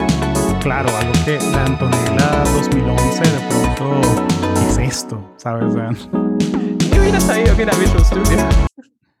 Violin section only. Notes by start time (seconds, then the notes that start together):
Already playing: A4 E5 F#5 C#6
0.61 D#6
2.45 A4 D#5 F#5 B5
6.93 A3 E5 F#5 C#6